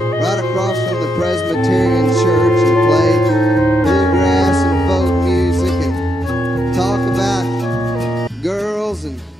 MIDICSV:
0, 0, Header, 1, 5, 480
1, 0, Start_track
1, 0, Key_signature, -5, "minor"
1, 0, Tempo, 1132075
1, 649, Time_signature, 4, 2, 24, 8
1, 649, Tempo, 1197605
1, 1129, Tempo, 1134216
1, 2089, Tempo, 1265823
1, 2569, Tempo, 1351351
1, 3283, End_track
2, 0, Start_track
2, 0, Title_t, "Soprano saxophone"
2, 0, Program_c, 0, 64
2, 0, Note_on_c, 0, 72, 53
2, 54, Note_on_c, 0, 75, 50
2, 60, Note_off_c, 0, 72, 0
2, 164, Note_off_c, 0, 75, 0
2, 174, Note_on_c, 0, 72, 55
2, 283, Note_on_c, 0, 75, 53
2, 290, Note_off_c, 0, 72, 0
2, 395, Note_on_c, 0, 72, 60
2, 401, Note_off_c, 0, 75, 0
2, 518, Note_on_c, 0, 75, 52
2, 524, Note_off_c, 0, 72, 0
2, 647, Note_off_c, 0, 75, 0
2, 650, Note_on_c, 0, 69, 58
2, 782, Note_on_c, 0, 72, 51
2, 788, Note_off_c, 0, 69, 0
2, 910, Note_on_c, 0, 69, 50
2, 916, Note_off_c, 0, 72, 0
2, 1029, Note_on_c, 0, 72, 51
2, 1035, Note_off_c, 0, 69, 0
2, 1136, Note_off_c, 0, 72, 0
2, 1141, Note_on_c, 0, 69, 52
2, 1258, Note_on_c, 0, 72, 51
2, 1264, Note_off_c, 0, 69, 0
2, 1378, Note_on_c, 0, 69, 47
2, 1384, Note_off_c, 0, 72, 0
2, 1489, Note_on_c, 0, 72, 48
2, 1495, Note_off_c, 0, 69, 0
2, 1604, Note_off_c, 0, 72, 0
2, 1609, Note_on_c, 0, 73, 54
2, 1724, Note_on_c, 0, 70, 47
2, 1730, Note_off_c, 0, 73, 0
2, 1846, Note_on_c, 0, 73, 44
2, 1852, Note_off_c, 0, 70, 0
2, 1972, Note_on_c, 0, 70, 45
2, 1979, Note_off_c, 0, 73, 0
2, 2086, Note_off_c, 0, 70, 0
2, 2089, Note_on_c, 0, 72, 46
2, 2201, Note_on_c, 0, 69, 44
2, 2206, Note_off_c, 0, 72, 0
2, 2314, Note_on_c, 0, 72, 44
2, 2320, Note_off_c, 0, 69, 0
2, 2433, Note_on_c, 0, 69, 40
2, 2438, Note_off_c, 0, 72, 0
2, 2558, Note_off_c, 0, 69, 0
2, 2561, Note_on_c, 0, 73, 43
2, 2679, Note_on_c, 0, 70, 39
2, 2685, Note_off_c, 0, 73, 0
2, 2802, Note_on_c, 0, 73, 38
2, 2807, Note_off_c, 0, 70, 0
2, 2930, Note_on_c, 0, 70, 35
2, 2935, Note_off_c, 0, 73, 0
2, 3049, Note_off_c, 0, 70, 0
2, 3051, Note_on_c, 0, 73, 38
2, 3170, Note_on_c, 0, 70, 36
2, 3175, Note_off_c, 0, 73, 0
2, 3283, Note_off_c, 0, 70, 0
2, 3283, End_track
3, 0, Start_track
3, 0, Title_t, "Clarinet"
3, 0, Program_c, 1, 71
3, 0, Note_on_c, 1, 68, 68
3, 160, Note_on_c, 1, 66, 58
3, 167, Note_off_c, 1, 68, 0
3, 399, Note_on_c, 1, 68, 58
3, 405, Note_off_c, 1, 66, 0
3, 651, Note_off_c, 1, 68, 0
3, 658, Note_on_c, 1, 69, 76
3, 1124, Note_off_c, 1, 69, 0
3, 1140, Note_on_c, 1, 73, 74
3, 1366, Note_on_c, 1, 72, 62
3, 1372, Note_off_c, 1, 73, 0
3, 1598, Note_on_c, 1, 70, 63
3, 1604, Note_off_c, 1, 72, 0
3, 1841, Note_on_c, 1, 68, 58
3, 1848, Note_off_c, 1, 70, 0
3, 2085, Note_on_c, 1, 69, 57
3, 2091, Note_off_c, 1, 68, 0
3, 2445, Note_off_c, 1, 69, 0
3, 2567, Note_on_c, 1, 70, 47
3, 2986, Note_off_c, 1, 70, 0
3, 3047, Note_on_c, 1, 75, 59
3, 3283, Note_off_c, 1, 75, 0
3, 3283, End_track
4, 0, Start_track
4, 0, Title_t, "Clarinet"
4, 0, Program_c, 2, 71
4, 648, Note_on_c, 2, 60, 81
4, 894, Note_on_c, 2, 65, 99
4, 900, Note_off_c, 2, 60, 0
4, 1367, Note_on_c, 2, 63, 87
4, 1373, Note_off_c, 2, 65, 0
4, 1603, Note_on_c, 2, 61, 89
4, 1609, Note_off_c, 2, 63, 0
4, 2089, Note_on_c, 2, 60, 68
4, 2095, Note_off_c, 2, 61, 0
4, 2447, Note_on_c, 2, 61, 59
4, 2453, Note_off_c, 2, 60, 0
4, 2571, Note_off_c, 2, 61, 0
4, 2576, Note_on_c, 2, 60, 70
4, 3053, Note_on_c, 2, 58, 51
4, 3058, Note_off_c, 2, 60, 0
4, 3283, Note_off_c, 2, 58, 0
4, 3283, End_track
5, 0, Start_track
5, 0, Title_t, "Bass clarinet"
5, 0, Program_c, 3, 71
5, 0, Note_on_c, 3, 46, 57
5, 504, Note_off_c, 3, 46, 0
5, 651, Note_on_c, 3, 45, 69
5, 1602, Note_on_c, 3, 41, 63
5, 1608, Note_off_c, 3, 45, 0
5, 2569, Note_off_c, 3, 41, 0
5, 2571, Note_on_c, 3, 46, 49
5, 3283, Note_off_c, 3, 46, 0
5, 3283, End_track
0, 0, End_of_file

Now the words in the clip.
right across from the Presbyterian Church, and play bluegrass and folk music and talk about girls and